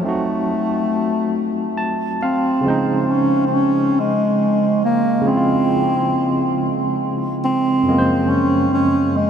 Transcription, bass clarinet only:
0, 0, Header, 1, 2, 480
1, 0, Start_track
1, 0, Tempo, 869565
1, 22, Time_signature, 6, 3, 24, 8
1, 5129, End_track
2, 0, Start_track
2, 0, Title_t, "Bass clarinet"
2, 0, Program_c, 0, 71
2, 31, Note_on_c, 0, 57, 85
2, 986, Note_off_c, 0, 57, 0
2, 1232, Note_on_c, 0, 60, 88
2, 1672, Note_off_c, 0, 60, 0
2, 1672, Note_on_c, 0, 60, 70
2, 1716, Note_on_c, 0, 61, 92
2, 1724, Note_off_c, 0, 60, 0
2, 1910, Note_off_c, 0, 61, 0
2, 1915, Note_on_c, 0, 60, 73
2, 1957, Note_on_c, 0, 61, 100
2, 1965, Note_off_c, 0, 60, 0
2, 2204, Note_on_c, 0, 56, 91
2, 2213, Note_off_c, 0, 61, 0
2, 2673, Note_off_c, 0, 56, 0
2, 2676, Note_on_c, 0, 58, 89
2, 2913, Note_on_c, 0, 60, 101
2, 2921, Note_off_c, 0, 58, 0
2, 3867, Note_off_c, 0, 60, 0
2, 4110, Note_on_c, 0, 60, 105
2, 4578, Note_on_c, 0, 61, 93
2, 4587, Note_off_c, 0, 60, 0
2, 4816, Note_off_c, 0, 61, 0
2, 4820, Note_on_c, 0, 61, 106
2, 5059, Note_on_c, 0, 56, 94
2, 5067, Note_off_c, 0, 61, 0
2, 5129, Note_off_c, 0, 56, 0
2, 5129, End_track
0, 0, End_of_file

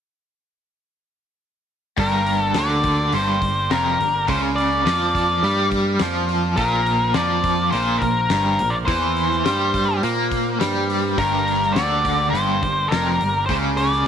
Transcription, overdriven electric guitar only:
0, 0, Header, 1, 2, 480
1, 0, Start_track
1, 0, Tempo, 575264
1, 1652, Time_signature, 4, 2, 24, 8
1, 11747, End_track
2, 0, Start_track
2, 0, Title_t, "Overdriven electric guitar"
2, 0, Program_c, 0, 29
2, 1651, Note_on_c, 0, 43, 91
2, 2124, Note_off_c, 0, 43, 0
2, 2140, Note_on_c, 0, 50, 87
2, 2609, Note_off_c, 0, 50, 0
2, 2616, Note_on_c, 0, 43, 103
2, 2845, Note_off_c, 0, 43, 0
2, 2855, Note_on_c, 0, 43, 70
2, 3046, Note_off_c, 0, 43, 0
2, 3097, Note_on_c, 0, 41, 101
2, 3328, Note_off_c, 0, 41, 0
2, 3344, Note_on_c, 0, 43, 68
2, 3530, Note_off_c, 0, 43, 0
2, 3578, Note_on_c, 0, 49, 89
2, 4048, Note_off_c, 0, 49, 0
2, 4057, Note_on_c, 0, 53, 96
2, 4527, Note_off_c, 0, 53, 0
2, 4540, Note_on_c, 0, 55, 101
2, 5008, Note_off_c, 0, 55, 0
2, 5024, Note_on_c, 0, 53, 112
2, 5490, Note_off_c, 0, 53, 0
2, 5494, Note_on_c, 0, 46, 92
2, 5964, Note_off_c, 0, 46, 0
2, 5967, Note_on_c, 0, 53, 91
2, 6442, Note_off_c, 0, 53, 0
2, 6455, Note_on_c, 0, 46, 99
2, 6685, Note_off_c, 0, 46, 0
2, 6700, Note_on_c, 0, 46, 65
2, 6887, Note_off_c, 0, 46, 0
2, 6935, Note_on_c, 0, 43, 103
2, 7165, Note_off_c, 0, 43, 0
2, 7172, Note_on_c, 0, 46, 73
2, 7363, Note_off_c, 0, 46, 0
2, 7408, Note_on_c, 0, 52, 84
2, 7882, Note_off_c, 0, 52, 0
2, 7887, Note_on_c, 0, 55, 94
2, 8362, Note_off_c, 0, 55, 0
2, 8378, Note_on_c, 0, 58, 87
2, 8844, Note_off_c, 0, 58, 0
2, 8847, Note_on_c, 0, 55, 101
2, 9322, Note_off_c, 0, 55, 0
2, 9330, Note_on_c, 0, 43, 96
2, 9804, Note_off_c, 0, 43, 0
2, 9824, Note_on_c, 0, 50, 91
2, 10285, Note_on_c, 0, 43, 100
2, 10291, Note_off_c, 0, 50, 0
2, 10522, Note_off_c, 0, 43, 0
2, 10544, Note_on_c, 0, 43, 73
2, 10730, Note_off_c, 0, 43, 0
2, 10787, Note_on_c, 0, 41, 94
2, 11013, Note_off_c, 0, 41, 0
2, 11036, Note_on_c, 0, 43, 64
2, 11217, Note_off_c, 0, 43, 0
2, 11269, Note_on_c, 0, 49, 90
2, 11735, Note_off_c, 0, 49, 0
2, 11747, End_track
0, 0, End_of_file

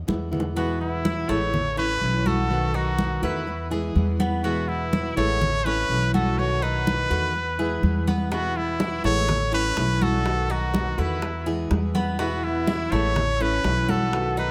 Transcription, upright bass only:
0, 0, Header, 1, 2, 480
1, 0, Start_track
1, 0, Key_signature, 4, "major"
1, 0, Tempo, 484653
1, 560, Time_signature, 4, 2, 24, 8
1, 14368, End_track
2, 0, Start_track
2, 0, Title_t, "Upright bass"
2, 0, Program_c, 0, 32
2, 79, Note_on_c, 0, 40, 88
2, 1216, Note_off_c, 0, 40, 0
2, 1273, Note_on_c, 0, 33, 93
2, 1957, Note_off_c, 0, 33, 0
2, 1993, Note_on_c, 0, 35, 92
2, 3132, Note_off_c, 0, 35, 0
2, 3195, Note_on_c, 0, 40, 94
2, 3877, Note_off_c, 0, 40, 0
2, 3916, Note_on_c, 0, 40, 91
2, 5053, Note_off_c, 0, 40, 0
2, 5116, Note_on_c, 0, 33, 88
2, 5797, Note_off_c, 0, 33, 0
2, 5835, Note_on_c, 0, 35, 91
2, 6972, Note_off_c, 0, 35, 0
2, 7033, Note_on_c, 0, 40, 90
2, 7716, Note_off_c, 0, 40, 0
2, 7754, Note_on_c, 0, 40, 88
2, 8892, Note_off_c, 0, 40, 0
2, 8954, Note_on_c, 0, 33, 88
2, 9636, Note_off_c, 0, 33, 0
2, 9675, Note_on_c, 0, 35, 96
2, 10812, Note_off_c, 0, 35, 0
2, 10873, Note_on_c, 0, 40, 96
2, 11556, Note_off_c, 0, 40, 0
2, 11594, Note_on_c, 0, 40, 94
2, 12732, Note_off_c, 0, 40, 0
2, 12793, Note_on_c, 0, 33, 98
2, 13476, Note_off_c, 0, 33, 0
2, 13511, Note_on_c, 0, 35, 87
2, 14368, Note_off_c, 0, 35, 0
2, 14368, End_track
0, 0, End_of_file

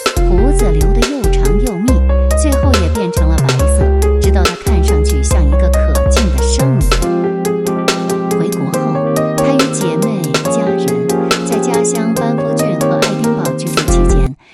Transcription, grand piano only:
0, 0, Header, 1, 2, 480
1, 0, Start_track
1, 0, Tempo, 428571
1, 186, Time_signature, 4, 2, 24, 8
1, 15977, End_track
2, 0, Start_track
2, 0, Title_t, "Grand piano"
2, 0, Program_c, 0, 0
2, 0, Note_on_c, 0, 72, 84
2, 158, Note_off_c, 0, 72, 0
2, 184, Note_on_c, 0, 65, 90
2, 395, Note_off_c, 0, 65, 0
2, 425, Note_on_c, 0, 67, 85
2, 635, Note_off_c, 0, 67, 0
2, 664, Note_on_c, 0, 68, 84
2, 875, Note_off_c, 0, 68, 0
2, 905, Note_on_c, 0, 67, 72
2, 1116, Note_off_c, 0, 67, 0
2, 1387, Note_on_c, 0, 67, 81
2, 1596, Note_off_c, 0, 67, 0
2, 1625, Note_on_c, 0, 68, 83
2, 2077, Note_off_c, 0, 68, 0
2, 2104, Note_on_c, 0, 72, 85
2, 2315, Note_off_c, 0, 72, 0
2, 2344, Note_on_c, 0, 73, 86
2, 2555, Note_off_c, 0, 73, 0
2, 2585, Note_on_c, 0, 75, 85
2, 2795, Note_off_c, 0, 75, 0
2, 2825, Note_on_c, 0, 73, 92
2, 3036, Note_off_c, 0, 73, 0
2, 3064, Note_on_c, 0, 72, 86
2, 3275, Note_off_c, 0, 72, 0
2, 3305, Note_on_c, 0, 70, 81
2, 3515, Note_off_c, 0, 70, 0
2, 3546, Note_on_c, 0, 72, 82
2, 3997, Note_off_c, 0, 72, 0
2, 4024, Note_on_c, 0, 73, 96
2, 4235, Note_off_c, 0, 73, 0
2, 4266, Note_on_c, 0, 67, 86
2, 4476, Note_off_c, 0, 67, 0
2, 4506, Note_on_c, 0, 68, 84
2, 4716, Note_off_c, 0, 68, 0
2, 4744, Note_on_c, 0, 67, 69
2, 4955, Note_off_c, 0, 67, 0
2, 5221, Note_on_c, 0, 67, 79
2, 5433, Note_off_c, 0, 67, 0
2, 5467, Note_on_c, 0, 68, 86
2, 5917, Note_off_c, 0, 68, 0
2, 5943, Note_on_c, 0, 72, 79
2, 6154, Note_off_c, 0, 72, 0
2, 6186, Note_on_c, 0, 73, 78
2, 6396, Note_off_c, 0, 73, 0
2, 6427, Note_on_c, 0, 75, 78
2, 6636, Note_off_c, 0, 75, 0
2, 6666, Note_on_c, 0, 73, 85
2, 6876, Note_off_c, 0, 73, 0
2, 6906, Note_on_c, 0, 72, 83
2, 7116, Note_off_c, 0, 72, 0
2, 7146, Note_on_c, 0, 70, 81
2, 7356, Note_off_c, 0, 70, 0
2, 7388, Note_on_c, 0, 72, 82
2, 7838, Note_off_c, 0, 72, 0
2, 7864, Note_on_c, 0, 65, 87
2, 8075, Note_off_c, 0, 65, 0
2, 8105, Note_on_c, 0, 67, 81
2, 8316, Note_off_c, 0, 67, 0
2, 8345, Note_on_c, 0, 68, 88
2, 8555, Note_off_c, 0, 68, 0
2, 8585, Note_on_c, 0, 67, 69
2, 8795, Note_off_c, 0, 67, 0
2, 9067, Note_on_c, 0, 67, 81
2, 9276, Note_off_c, 0, 67, 0
2, 9306, Note_on_c, 0, 68, 81
2, 9757, Note_off_c, 0, 68, 0
2, 9785, Note_on_c, 0, 72, 83
2, 9995, Note_off_c, 0, 72, 0
2, 10024, Note_on_c, 0, 73, 85
2, 10235, Note_off_c, 0, 73, 0
2, 10265, Note_on_c, 0, 75, 85
2, 10476, Note_off_c, 0, 75, 0
2, 10507, Note_on_c, 0, 73, 92
2, 10716, Note_off_c, 0, 73, 0
2, 10745, Note_on_c, 0, 72, 87
2, 10955, Note_off_c, 0, 72, 0
2, 10986, Note_on_c, 0, 70, 81
2, 11196, Note_off_c, 0, 70, 0
2, 11227, Note_on_c, 0, 72, 79
2, 11678, Note_off_c, 0, 72, 0
2, 11705, Note_on_c, 0, 73, 94
2, 11915, Note_off_c, 0, 73, 0
2, 11947, Note_on_c, 0, 67, 89
2, 12156, Note_off_c, 0, 67, 0
2, 12187, Note_on_c, 0, 68, 85
2, 12396, Note_off_c, 0, 68, 0
2, 12425, Note_on_c, 0, 67, 71
2, 12635, Note_off_c, 0, 67, 0
2, 12902, Note_on_c, 0, 67, 80
2, 13113, Note_off_c, 0, 67, 0
2, 13147, Note_on_c, 0, 68, 90
2, 13597, Note_off_c, 0, 68, 0
2, 13623, Note_on_c, 0, 72, 79
2, 13834, Note_off_c, 0, 72, 0
2, 13866, Note_on_c, 0, 73, 77
2, 14076, Note_off_c, 0, 73, 0
2, 14107, Note_on_c, 0, 75, 81
2, 14316, Note_off_c, 0, 75, 0
2, 14346, Note_on_c, 0, 73, 86
2, 14556, Note_off_c, 0, 73, 0
2, 14586, Note_on_c, 0, 72, 79
2, 14796, Note_off_c, 0, 72, 0
2, 14826, Note_on_c, 0, 70, 79
2, 15036, Note_off_c, 0, 70, 0
2, 15068, Note_on_c, 0, 72, 82
2, 15518, Note_off_c, 0, 72, 0
2, 15544, Note_on_c, 0, 65, 88
2, 15755, Note_off_c, 0, 65, 0
2, 15785, Note_on_c, 0, 67, 85
2, 15977, Note_off_c, 0, 67, 0
2, 15977, End_track
0, 0, End_of_file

